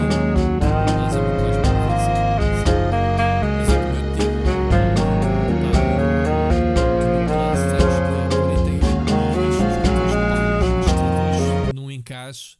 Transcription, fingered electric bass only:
Already playing: D#2
0.62 G#1
1.38 G#1
1.64 G#1
2.66 F#1
3.42 C#2
3.68 C#2
4.70 G#1
5.47 D#2
5.73 D#2
6.76 A#1
7.53 F2
7.79 F2
8.81 D#2
9.59 A#1
9.84 A#1
10.87 F2
11.63 C2

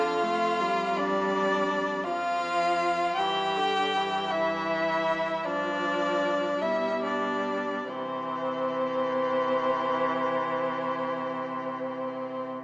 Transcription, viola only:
Already playing: D3
0.23 A3
0.60 G3
2.04 F3
3.17 E3
3.57 D3
3.96 E3
5.45 F3
6.62 G3
7.87 E3

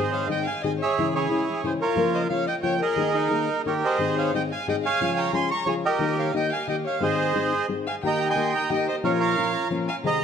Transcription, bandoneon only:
Already playing: G#4 C5 D#5
0.13 F5
0.31 G5
0.47 G#5
0.65 G#5
0.82 G#4 C#5 E5
1.15 E4 G#4 C#5
1.66 C5
1.81 F4 A#4 C#5
2.15 D#5
2.29 F5
2.48 G5
2.63 G5
2.82 G#4 A#4 D#5
3.14 D#4 A#4
3.67 G4 A#4 C#5
3.85 G#4 C5 D#5
4.19 F5
4.35 G5
4.52 G#5
4.69 G5
4.85 C#5 F5 G#5
5.18 A#5
5.35 C6
5.51 C#6
5.66 C#5
5.85 G4 A#4 D#5
6.19 F5
6.36 G5
6.53 G#5
6.69 G5
6.87 F5
7.03 G#4 C5 D#5
7.89 G#5
8.06 D#5 G5 A#5
8.30 D#5 G5 C6
8.55 A#5
8.72 G5
8.89 D#5
9.04 A#4 C#5 F5
9.20 C#5 F5 A#5
9.88 G#5
10.06 D#5 A#5

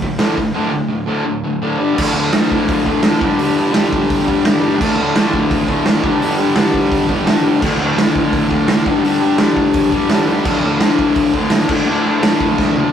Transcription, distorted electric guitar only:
0.02 D2 A2
0.18 D2 A2 D3
0.37 D2 A2
0.54 D2 A2 D3
0.72 D2 A2
0.89 D2 A2
1.07 D2 A2 D3
1.25 D2 A2
1.44 D2 A2
1.62 D2 A2 D3
1.79 G2 D3 G3
1.95 D2 A2 D3
2.14 A2 D3
2.32 D2 A2 D3
2.85 A2 D3
3.03 D2 A2 D3
3.20 G2 D3 G3
3.37 G2 D3 G3
3.55 D3 G3
3.71 G2 D3 G3
4.25 D3 G3
4.43 G2 D3 G3
4.61 D3 G3
4.78 D2 A2 D3
4.98 A2 D3
5.16 D2 A2 D3
5.68 A2 D3
5.84 D2 A2 D3
6.02 G2 D3 G3
6.19 G2 D3 G3
6.36 D3 G3
6.54 G2 D3 G3
7.08 D3 G3
7.25 G2 D3 G3
7.42 D3 G3
7.61 D2 A2 D3
7.79 A2 D3
7.95 D2 A2 D3
8.50 A2 D3
8.67 D2 A2 D3
8.85 G2 D3 G3
9.03 G2 D3 G3
9.21 D3 G3
9.37 G2 D3 G3
9.92 D3 G3
10.09 G2 D3 G3
10.27 D3 G3
10.44 D2 A2 D3
10.64 A2 D3
10.79 D2 A2 D3
11.34 A2 D3
11.50 D2 A2 D3
11.68 D2 A2 D3
11.86 D2 A2 D3
12.04 A2 D3
12.21 D2 A2 D3
12.72 A2 D3

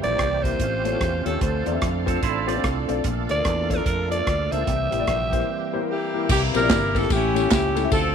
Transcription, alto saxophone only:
0.03 D5
0.43 C5
1.26 A4
1.43 C5
3.31 D5
3.71 A#4
3.86 A#4
4.11 D5
4.51 E5

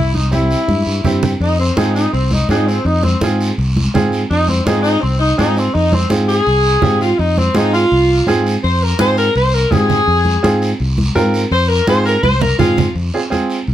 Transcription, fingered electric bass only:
Already playing: C2
0.68 G2
0.87 G2
1.04 G2
1.40 F2
1.77 G#2
2.13 C2
2.49 G#2
2.85 F2
3.21 G#2
3.58 C2
3.94 G#2
4.30 F2
4.67 G#2
5.03 C2
5.39 G#2
5.75 F2
6.11 G#2
6.47 C2
6.83 G#2
7.19 F2
7.55 G#2
7.92 C2
8.27 G#2
8.64 F2
9.00 G#2
9.35 C2
9.71 G#2
10.07 F2
10.44 G#2
10.80 C2
11.16 G#2
11.51 F2
11.88 G#2
12.23 C2
12.59 G#2
12.95 F2
13.68 C2

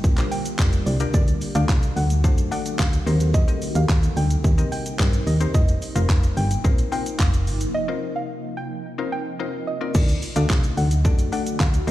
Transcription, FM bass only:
0.04 A#1
0.59 F1
0.86 C2
1.14 D2
1.55 D2
1.69 C2
1.96 D2
2.24 F#2
2.79 D2
3.06 D#2
3.75 D#2
3.89 D#2
4.17 D2
4.44 D#2
4.99 G2
5.27 D#2
5.54 F1
5.96 F1
6.09 F1
6.37 G1
6.65 A#1
7.20 F1
7.47 G1
9.95 D2
10.36 D2
10.50 C2
10.77 D2
11.05 F#2
11.60 D2

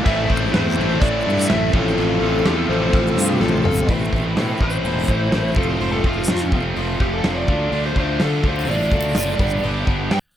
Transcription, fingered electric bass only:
0.06 A1
0.30 A1
0.54 E2
0.78 A1
1.01 A1
1.26 G2
1.50 A1
1.73 A1
1.98 A1
2.22 A1
2.45 E2
2.69 A1
2.93 A1
3.16 G2
3.40 A1
3.65 G1
3.89 A1
4.13 A1
4.37 A2
4.60 A1
4.84 E1
5.09 A1
5.33 A1
5.56 F1
5.81 F1
6.04 F1
6.29 F2
6.52 F1
6.77 F1
7.00 F1
7.24 F1
7.48 D2
7.72 D2
7.96 D2
8.20 D3
8.44 D2
8.68 A1
8.92 D2
9.15 F#1
9.39 G1
9.63 G1
9.87 G1
10.11 G2

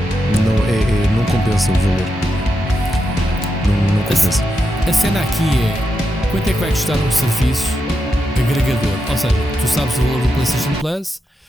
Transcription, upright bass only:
0.10 F#1
0.33 F#1
0.57 F#1
0.81 F#1
1.04 F#1
1.28 F#1
1.51 F#1
1.75 F#1
1.98 F#1
2.22 F#1
2.46 F#1
2.70 F#1
2.93 F#1
3.17 E1
3.41 F#1
3.64 A1
3.88 A1
4.12 A1
4.35 A1
4.58 A1
4.82 A1
5.05 A1
5.29 A1
5.52 A1
5.76 A1
6.00 A1
6.23 A1
6.47 A1
6.71 A1
6.94 G1
7.17 A1
7.42 D2
7.65 D2
7.88 D2
8.12 D2
8.36 D2
8.59 D2
8.83 D2
9.07 D2
9.30 D2
9.53 D2
9.77 D2
10.01 D2
10.25 D2
10.48 D2
10.71 B1

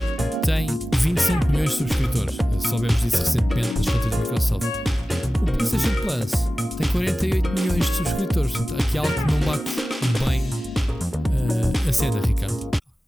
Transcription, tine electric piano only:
Already playing: F#3 A#3 C#4 D#4
0.18 G#3 A#3 C#4 F4
1.41 A#3 C4 D#4 F#4
2.39 G#3 A#3 C#4 F4
3.38 F#3 A#3 C#4 D#4
4.11 G#3 A#3 C#4 F4
5.34 A#3 C4 D#4 F#4
6.33 G#3 A#3 C#4 F4
7.31 F#3 A#3 C#4 D#4
8.05 G#3 A#3 C#4 F4
9.28 A#3 C4 D#4 F#4
10.26 G#3 A#3 C#4 F4
11.25 F#3 A#3 C#4 D#4
11.98 G#3 A#3 C#4 F4

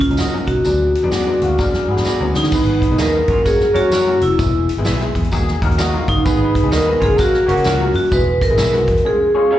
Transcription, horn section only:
2.53 B3 D#4 G#4 B4
2.99 A#3 D#4 F#4 A#4
3.29 G#3 C#4 F4 G#4
3.44 A#3 C#4 F#4 A#4
3.74 C#4 F#4 A#4 C#5
6.25 B3 D#4 G#4 B4
6.72 A#3 D#4 F#4 A#4
7.00 G#3 C#4 F4 G#4
7.18 A#3 C#4 F#4 A#4
7.47 F#3 A#3 C#4 F#4

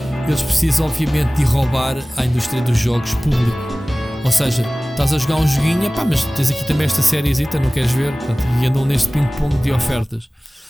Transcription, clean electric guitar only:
0.12 E3 B3 D4 G#4
0.40 muted clean electric guitar stroke
0.68 E3 B3 D4 G#4
1.06 E3 B3 D4 G#4
1.25 E3 B3 D4 G#4
1.62 E3 B3 D4 G#4
2.09 muted clean electric guitar stroke
2.19 muted clean electric guitar stroke
2.37 E3 B3 D4 G#4
2.65 muted clean electric guitar stroke
2.94 A3 E4 G4 C#5
3.32 A3 E4 G4 C#5
3.50 A3 E4 G4 C#5
3.88 A3 E4 G4 C#5
4.35 muted clean electric guitar stroke
4.45 muted clean electric guitar stroke
4.64 A3 E4 G4 C#5
4.92 muted clean electric guitar stroke
5.20 A3 E4 G4 C#5
5.57 A3 E4 G4 C#5
5.76 A3 E4 G4 C#5
6.13 A3 E4 G4 C#5
6.61 muted clean electric guitar stroke
6.70 muted clean electric guitar stroke
6.88 A3 E4 G4 C#5
7.17 muted clean electric guitar stroke
7.45 E3 B3 D4 G#4
7.82 E3 B3 D4 G#4
8.00 E3 B3 D4 G#4
8.38 E3 B3 D4 G#4
8.85 muted clean electric guitar stroke
8.95 muted clean electric guitar stroke
9.14 E3 B3 D4 G#4
9.42 muted clean electric guitar stroke
9.69 E3 B3 D4 G#4

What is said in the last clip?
Eles precisam, obviamente, de roubar à indústria dos jogos público. Ou seja, estás a jogar um joguinho, pá, mas tens aqui também esta sériezita, não queres ver? Portanto, e andam neste ping-pong de ofertas.